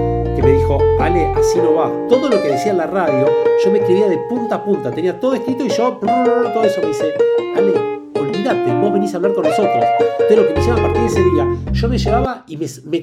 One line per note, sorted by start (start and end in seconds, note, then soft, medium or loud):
0.00 0.34 A#1 medium
0.00 0.37 F3 medium
0.00 0.40 D4 medium
0.00 0.23 F4 medium
0.00 0.39 A#4 soft
0.25 0.40 F4 medium
0.41 1.41 F1 medium
0.41 0.94 F3 medium
0.41 0.78 A4 medium
0.79 0.98 A4 medium
0.99 1.51 C4 medium
0.99 1.36 G4 medium
1.36 1.52 A4 medium
1.55 2.07 A#2 medium
1.55 2.12 F3 soft
1.55 3.84 D4 medium
1.55 2.49 G#4 soft
1.55 2.12 A#4 medium
2.12 2.64 F3 medium
2.12 2.31 C5 medium
2.31 2.52 D5 loud
2.49 3.07 G#4 soft
2.49 3.06 F5 medium
2.68 3.20 F3 medium
3.07 3.63 G#4 soft
3.07 3.24 D5 medium
3.24 3.76 F3 medium
3.24 3.43 A#4 loud
3.45 4.56 A#4 loud
3.63 3.81 G#4 soft
3.80 4.32 A#2 medium
3.80 4.36 G#4 soft
4.36 4.88 F3 medium
4.36 4.73 G#4 soft
4.73 6.08 G#4 soft
4.92 5.45 F3 medium
5.32 5.69 A#4 soft
5.48 6.01 F3 medium
5.70 5.87 C#5 loud
6.05 6.57 A#3 medium
6.05 6.25 F5 medium
6.25 6.43 A#4 loud
6.43 6.82 G#4 medium
6.43 6.63 F5 medium
6.60 7.13 D4 medium
6.60 6.81 C#5 medium
6.83 7.00 G#4 medium
7.00 7.18 C#5 medium
7.15 7.69 F3 medium
7.15 7.37 A#4 loud
7.38 7.56 F4 medium
7.55 7.73 D4 soft
7.55 7.75 A#4 medium
7.74 8.27 D4 medium
7.74 7.94 G#4 loud
8.15 8.33 G#4 loud
8.29 8.82 A#3 medium
8.33 8.49 F4 medium
8.50 9.06 F4 loud
8.69 8.84 D4 soft
8.85 9.39 D4 medium
9.24 9.99 A#4 soft
9.43 9.96 F3 medium
9.43 9.50 D5 medium
9.43 9.62 F5 loud
9.62 9.74 D5 medium
9.62 9.80 F5 medium
9.81 9.90 D5 medium
9.81 10.00 F5 medium
9.99 10.52 D4 medium
9.99 10.06 A#4 medium
9.99 10.19 C#5 loud
10.19 10.31 A#4 medium
10.19 10.36 C#5 medium
10.36 10.54 G#4 soft
10.36 10.46 A#4 medium
10.36 10.56 C#5 loud
10.56 11.06 F1 medium
10.56 10.75 F4 medium
10.56 10.75 G#4 medium
10.76 10.93 F4 medium
10.76 10.94 G#4 loud
10.95 11.13 F4 medium
10.95 11.11 G#4 medium
11.12 11.62 F1 medium
11.12 11.65 A4 medium
11.16 11.52 F4 loud
11.67 12.26 C2 medium
11.67 12.21 C3 medium
12.05 12.24 G#4 medium
12.05 12.26 F5 soft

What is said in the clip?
que me dijo, Ale, así no va. Todo lo que decía en la radio, yo me escribía de punta a punta, tenía todo escrito y yo, todo eso me dice, Ale, olvídate, vos venís a hablar con nosotros. Entonces lo que me hicieron a partir de ese día, yo me llevaba y me,